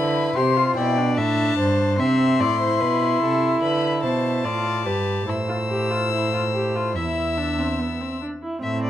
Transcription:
0.00 0.35 D3 medium
0.00 0.37 E4 medium
0.00 0.38 B4 medium
0.00 0.33 B5 medium
0.36 0.76 C3 medium
0.36 0.58 G4 medium
0.36 0.79 C5 medium
0.36 0.76 C6 medium
0.57 0.76 F4 medium
0.76 1.19 B2 medium
0.76 0.99 E4 medium
0.76 1.19 D5 medium
0.76 1.17 G5 medium
0.97 1.98 D4 medium
1.17 1.58 A2 medium
1.17 1.58 E5 medium
1.17 1.97 A5 medium
1.58 2.00 G2 medium
1.58 2.01 C5 medium
1.99 2.41 C3 medium
1.99 2.41 C4 medium
1.99 2.42 E5 medium
1.99 3.59 C6 medium
2.40 2.82 A2 medium
2.40 4.45 E4 medium
2.40 2.60 D5 medium
2.61 2.83 C5 medium
2.80 3.21 B2 medium
2.80 3.22 B4 medium
3.21 3.61 C3 medium
3.21 3.62 A4 medium
3.62 4.05 D3 medium
3.62 4.03 B4 medium
3.62 4.02 B5 medium
4.03 4.46 B2 medium
4.03 4.46 C5 medium
4.03 5.31 A5 medium
4.43 4.87 A2 medium
4.43 4.85 F4 medium
4.43 4.87 D5 medium
4.85 5.27 G2 medium
4.85 5.26 G4 medium
4.85 5.28 B4 medium
5.27 6.97 A2 medium
5.27 5.35 E4 medium
5.27 6.97 C5 medium
5.27 6.96 E6 medium
5.48 5.56 F4 medium
5.69 5.92 G4 medium
5.91 6.12 F4 medium
6.12 6.32 E4 medium
6.33 6.41 F4 medium
6.54 6.77 G4 medium
6.75 6.95 F4 soft
6.95 8.21 E2 medium
6.95 7.39 E4 medium
6.95 8.21 E5 medium
6.95 8.19 E6 medium
7.37 7.60 D4 medium
7.59 7.81 C4 medium
7.79 8.02 B3 medium
8.00 8.21 C4 soft
8.21 8.29 D4 soft
8.43 8.62 E4 soft
8.62 8.90 A2 medium
8.62 8.90 C4 medium
8.62 8.82 E5 medium
8.83 8.90 D5 medium

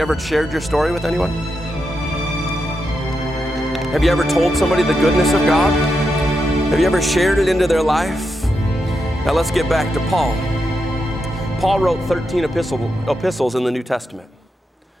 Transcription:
0.00 3.94 A1 medium
0.00 1.16 A2 medium
0.00 0.65 F#3 medium
0.00 3.94 C4 medium
0.00 3.94 E4 medium
0.00 3.94 A4 medium
0.00 3.94 E5 medium
0.00 0.64 F#6 medium
0.00 impact medium
0.09 taiko low medium
0.64 1.74 E3 medium
0.64 1.73 E6 loud
0.64 taiko medium
1.21 taiko low medium
1.75 2.87 D3 medium
1.75 2.87 D6 loud
1.75 taiko medium
2.04 taiko low medium
2.87 3.96 C3 loud
2.87 3.98 C6 loud
2.87 taiko medium
3.98 8.38 A1 loud
3.98 8.19 D2 loud
3.98 7.32 D3 loud
3.98 8.19 D4 loud
3.98 8.23 F#4 loud
3.98 8.18 A4 loud
3.98 8.18 E5 loud
3.98 7.27 D6 loud
3.98 taiko loud
4.54 taiko low medium
5.10 taiko medium
5.65 taiko low medium
6.21 taiko medium
6.49 taiko low medium
7.32 taiko medium
8.42 13.16 A1 medium
8.42 8.48 A2 medium
8.42 13.16 C4 medium
8.42 13.17 E4 medium
8.42 13.16 A4 medium
8.42 13.16 E5 medium
8.42 13.16 C6 medium
8.42 taiko loud
8.42 sub drop medium
8.48 8.55 A2 medium
8.55 8.61 A2 medium
8.61 8.67 A2 medium
8.67 8.74 A2 loud
8.74 8.81 A2 medium
8.81 8.86 A2 medium
8.86 8.93 A2 medium
8.93 9.00 A2 medium
9.00 9.06 A2 medium
9.07 9.13 A2 medium
9.13 9.19 A2 medium
9.19 9.26 A2 medium
9.26 9.33 A2 medium
9.33 9.39 A2 medium
9.40 9.46 A2 medium
9.46 9.53 A2 medium
9.53 9.59 A2 medium
9.59 9.66 A2 medium
9.66 9.72 A2 medium
9.73 9.79 A2 medium
9.79 9.86 A2 medium
9.86 9.92 A2 medium
9.92 9.98 A2 medium
9.98 10.05 A2 medium
10.05 10.11 A2 medium
10.12 10.18 A2 medium
10.18 10.24 A2 medium
10.25 10.31 A2 medium
10.31 10.38 A2 medium
10.38 10.44 A2 medium
10.44 10.50 A2 medium
10.50 10.57 A2 medium
10.57 10.63 A2 medium
10.63 10.70 A2 medium
10.70 10.76 A2 medium
10.76 10.82 A2 medium
10.82 10.89 A2 medium
10.89 10.95 A2 medium
10.95 11.01 A2 medium
11.01 11.08 A2 medium
11.08 11.14 A2 medium
11.14 11.21 A2 medium
11.21 11.27 A2 medium
11.27 11.33 A2 medium
11.33 11.40 A2 medium
11.40 11.46 A2 medium
11.46 11.53 A2 medium
11.53 11.59 A2 medium
11.59 11.66 A2 medium
11.66 11.72 A2 medium
11.72 11.79 A2 medium
11.79 11.85 A2 medium
11.86 11.92 A2 medium
11.92 11.98 A2 loud
11.98 12.05 A2 medium
12.05 12.11 A2 medium
12.12 12.18 A2 medium
12.18 12.24 A2 medium
12.25 12.31 A2 medium
12.31 12.38 A2 medium
12.38 12.44 A2 medium
12.44 12.50 A2 medium
12.50 12.57 A2 medium
12.57 12.63 A2 medium
12.63 12.69 A2 medium
12.70 12.76 A2 medium
12.76 12.82 A2 medium
12.82 12.89 A2 medium
12.89 12.95 A2 medium
12.95 13.02 A2 medium
13.02 13.08 A2 medium
13.08 13.15 A2 medium

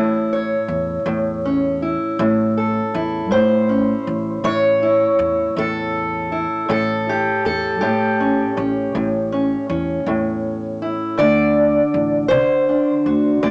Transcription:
0.00 0.52 A1 medium
0.00 1.06 A2 medium
0.00 1.82 E4 soft
0.00 0.31 A4 medium
0.33 2.57 C#5 soft
0.68 0.98 E2 medium
1.06 1.95 E2 medium
1.06 2.19 A2 medium
1.45 3.35 C#4 soft
1.82 2.95 E4 soft
2.19 2.78 A1 medium
2.19 3.30 A2 medium
2.57 3.31 A4 soft
2.94 3.32 E2 medium
2.94 4.81 E4 soft
3.31 4.43 A2 medium
3.31 3.91 A2 medium
3.31 4.44 C5 medium
3.69 6.65 C#4 soft
4.07 4.37 A1 medium
4.44 5.03 A1 medium
4.44 5.56 A2 medium
4.44 5.57 C#5 medium
4.83 6.31 E4 soft
5.19 5.49 E2 medium
5.57 6.45 E2 medium
5.57 6.67 A2 medium
5.57 6.70 A4 medium
6.32 7.07 E4 soft
6.69 7.28 A1 medium
6.69 7.81 A2 medium
6.69 7.45 A4 medium
7.09 7.80 G4 medium
7.45 7.83 E2 medium
7.45 8.58 A4 medium
7.81 8.94 A2 medium
7.81 8.41 A2 medium
7.81 10.81 G4 medium
8.20 8.56 C#4 soft
8.57 8.87 A1 medium
8.57 9.31 C#4 soft
8.95 9.53 A1 medium
8.95 10.06 A2 medium
9.32 9.68 C#4 soft
9.69 9.99 E2 medium
9.69 11.14 C#4 soft
10.06 10.95 E2 medium
10.06 11.19 A2 medium
10.82 11.19 E4 soft
11.18 11.78 D2 medium
11.18 12.30 D3 medium
11.18 12.28 D5 loud
11.94 12.32 A1 medium
12.28 13.42 D3 medium
12.28 12.89 D3 medium
12.28 13.42 C5 medium
12.69 13.51 D4 soft
13.06 13.35 D2 medium
13.06 13.51 F#4 soft
13.43 13.51 D2 medium
13.43 13.51 D3 medium
13.43 13.51 D5 medium

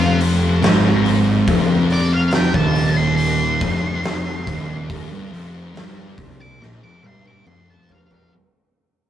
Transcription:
0.00 0.59 F1 medium
0.00 0.62 F2 loud
0.00 0.18 F4 medium
0.21 open hi-hat medium
0.63 1.44 G#1 medium
0.63 1.47 G#2 loud
0.63 snare loud
0.63 open hi-hat medium
1.06 open hi-hat medium
1.47 2.50 F1 medium
1.47 2.53 F2 loud
1.47 kick loud
1.47 open hi-hat medium
1.90 2.12 D5 loud
1.90 open hi-hat soft
2.14 2.34 F5 medium
2.31 2.55 G5 loud
2.31 snare loud
2.31 open hi-hat medium
2.54 3.57 D#1 medium
2.54 3.59 D#2 loud
2.54 2.96 A5 loud
2.54 kick loud
2.75 open hi-hat medium
2.97 3.15 C6 medium
3.16 4.84 C6 medium
3.16 open hi-hat medium
3.61 4.42 F1 loud
3.61 4.45 F2 loud
3.61 kick loud
3.61 open hi-hat medium
4.04 snare loud
4.04 open hi-hat medium
4.46 4.86 D#1 loud
4.46 4.88 D#2 loud
4.46 kick loud
4.46 open hi-hat medium
4.89 5.09 D#1 medium
4.89 5.09 D#2 loud
4.89 kick loud
4.89 open hi-hat medium
5.11 5.31 G1 medium
5.11 5.31 G2 medium
5.32 5.72 F1 loud
5.32 5.73 F2 loud
5.32 open hi-hat medium
5.75 6.14 G1 medium
5.75 6.16 G2 loud
5.75 snare loud
5.75 open hi-hat medium
6.18 6.57 C2 medium
6.18 6.60 C3 loud
6.18 kick loud
6.18 open hi-hat medium
6.41 6.61 D6 medium
6.60 6.80 A#1 medium
6.60 6.80 A#2 medium
6.60 snare medium
6.82 7.02 F1 medium
6.82 7.02 F2 medium
6.82 7.03 D6 medium
7.03 7.43 G1 medium
7.03 7.45 G2 medium
7.03 7.26 C6 loud
7.03 high tom medium
7.25 7.47 D6 medium
7.25 high tom medium
7.46 8.28 F1 medium
7.46 8.31 F2 loud
7.46 7.67 C6 medium
7.46 mid tom medium
7.70 7.89 A5 medium
7.89 8.32 F5 loud
7.89 floor tom medium
8.11 floor tom medium

